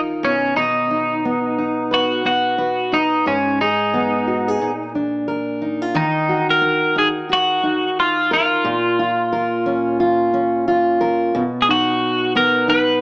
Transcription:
0.00 1.40 D#3 medium
0.00 0.91 D#4 soft
0.00 0.33 F4 soft
0.00 0.33 A#4 medium
0.23 0.55 B2 medium
0.23 0.56 C#4 medium
0.57 3.26 B2 medium
0.57 1.96 D#4 medium
0.91 1.58 D#4 soft
1.25 2.24 B3 medium
1.58 2.91 D#4 soft
1.91 2.25 F#4 medium
1.91 2.58 B4 medium
2.25 3.35 B3 soft
2.25 2.96 F#4 medium
2.58 3.35 B4 medium
2.92 3.35 D#4 soft
2.92 3.27 D#4 medium
3.26 4.61 G#2 medium
3.26 3.61 C#4 medium
3.61 4.92 D#4 medium
3.61 4.27 G#4 soft
3.94 4.70 B3 medium
4.28 4.48 F#4 soft
4.48 4.70 G#4 soft
4.61 6.04 A#2 medium
4.95 6.04 D4 soft
5.28 6.61 A#4 medium
5.62 5.82 D#4 medium
5.82 6.04 F4 soft
5.95 8.64 D#3 medium
5.95 6.47 D#4 medium
6.29 7.28 F#4 medium
6.50 6.98 A#4 loud
6.61 8.31 A#4 medium
6.96 7.62 D#4 medium
6.96 7.07 G#4 medium
7.29 7.97 F#4 medium
7.29 7.99 F#4 loud
7.63 8.73 D#4 medium
8.00 8.30 F4 medium
8.31 10.97 F4 medium
8.31 9.32 A#4 medium
8.64 11.34 A#2 medium
8.99 9.99 F4 medium
9.33 11.00 A#4 medium
9.66 10.32 C#4 medium
10.00 10.66 F4 medium
10.34 11.42 C#4 medium
10.68 11.43 F4 medium
11.01 11.42 A#4 medium
11.35 13.01 B2 medium
11.62 11.68 G#4 medium
11.69 12.67 D#4 medium
11.69 12.32 F#4 medium
12.35 13.01 B3 medium
12.35 12.69 A#4 medium
12.68 13.01 D#4 medium
12.68 13.01 B4 loud

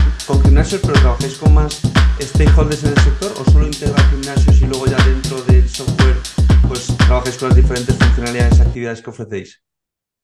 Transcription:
0.20 open hi-hat loud
0.20 ride medium
0.20 tambourine medium
0.33 kick medium
0.33 closed hi-hat medium
0.33 tambourine soft
0.45 kick loud
0.45 closed hi-hat medium
0.45 tambourine soft
0.58 low conga medium
0.70 open hi-hat loud
0.70 ride medium
0.70 tambourine medium
0.84 closed hi-hat medium
0.84 tambourine soft
0.84 low conga medium
0.95 kick loud
0.95 clap loud
0.95 closed hi-hat medium
0.95 tambourine soft
1.20 open hi-hat loud
1.20 ride medium
1.20 tambourine medium
1.20 high conga medium
1.34 closed hi-hat medium
1.34 tambourine soft
1.46 kick loud
1.46 closed hi-hat medium
1.46 tambourine soft
1.59 high conga medium
1.71 open hi-hat loud
1.71 ride medium
1.71 tambourine medium
1.84 closed hi-hat medium
1.84 tambourine soft
1.84 high conga medium
1.84 low conga medium
1.96 kick loud
1.96 clap loud
1.96 closed hi-hat soft
1.96 tambourine soft
2.21 open hi-hat loud
2.21 ride medium
2.21 tambourine medium
2.35 kick medium
2.35 closed hi-hat medium
2.35 tambourine soft
2.47 kick loud
2.47 clap soft
2.47 closed hi-hat medium
2.47 tambourine soft
2.61 low conga medium
2.72 open hi-hat loud
2.72 ride medium
2.72 tambourine medium
2.85 closed hi-hat medium
2.85 tambourine soft
2.85 low conga medium
2.97 kick loud
2.97 clap loud
2.97 closed hi-hat medium
2.97 tambourine soft
3.22 open hi-hat loud
3.22 ride medium
3.22 tambourine medium
3.36 closed hi-hat medium
3.36 tambourine soft
3.47 kick loud
3.47 closed hi-hat soft
3.47 tambourine soft
3.61 high conga medium
3.73 open hi-hat loud
3.73 ride medium
3.73 tambourine medium
3.86 closed hi-hat medium
3.86 tambourine soft
3.86 high conga medium
3.86 low conga medium
3.98 kick loud
3.98 clap loud
3.98 closed hi-hat medium
3.98 tambourine soft
4.23 open hi-hat loud
4.23 ride medium
4.23 tambourine medium
4.37 kick medium
4.37 closed hi-hat medium
4.37 tambourine soft
4.48 kick loud
4.48 closed hi-hat medium
4.48 tambourine soft
4.63 low conga medium
4.73 open hi-hat loud
4.73 ride medium
4.73 tambourine medium
4.87 closed hi-hat medium
4.87 tambourine soft
4.87 low conga medium
4.99 kick loud
4.99 clap loud
4.99 closed hi-hat medium
4.99 tambourine soft
5.24 open hi-hat loud
5.24 ride medium
5.24 tambourine medium
5.24 high conga medium
5.37 closed hi-hat medium
5.37 tambourine soft
5.49 kick loud
5.49 closed hi-hat medium
5.49 tambourine soft
5.74 open hi-hat loud
5.74 ride medium
5.74 tambourine medium
5.87 closed hi-hat medium
5.87 tambourine soft
5.87 high conga medium
5.87 low conga medium
5.99 kick loud
5.99 clap loud
5.99 closed hi-hat medium
5.99 tambourine soft
6.25 open hi-hat loud
6.25 ride medium
6.25 tambourine medium
6.38 kick medium
6.38 closed hi-hat medium
6.38 tambourine soft
6.50 kick loud
6.50 clap soft
6.50 closed hi-hat medium
6.50 tambourine soft
6.64 low conga medium
6.75 open hi-hat loud
6.75 ride medium
6.75 tambourine medium
6.89 closed hi-hat medium
6.89 tambourine soft
6.89 low conga medium
7.00 kick loud
7.00 clap loud
7.00 closed hi-hat medium
7.00 tambourine soft
7.25 open hi-hat loud
7.25 ride medium
7.25 tambourine medium
7.39 closed hi-hat medium
7.39 tambourine soft
7.51 kick loud
7.51 closed hi-hat medium
7.51 tambourine soft
7.64 high conga medium
7.76 open hi-hat loud
7.76 ride medium
7.76 tambourine medium
7.89 closed hi-hat medium
7.89 tambourine soft
7.89 high conga medium
7.89 low conga medium
8.01 kick loud
8.01 clap loud
8.01 closed hi-hat medium
8.01 tambourine soft
8.26 open hi-hat loud
8.26 ride medium
8.26 tambourine medium
8.40 kick medium
8.40 closed hi-hat medium
8.40 tambourine soft
8.52 kick loud
8.52 closed hi-hat medium
8.52 tambourine soft
8.65 low conga medium

